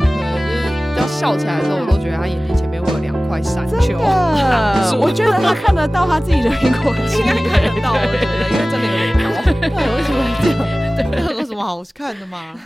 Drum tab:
HH |x-xx-xx-xx-x|x-xx-xx-xx-x|x-xx-xx-xx-x|
SD |---o-o---o--|---o-o---o--|---o-----o--|
BD |o-----o-o---|o-----o-o---|o----oo-----|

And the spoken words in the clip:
对，就是要笑起来的时候，我都觉得他眼睛前面会有两块闪球。我觉得他看得到他自己的苹果肌， 应该看得到。我觉得，因为真的有点高。对，为什么要这样？对，有什么好看的吗？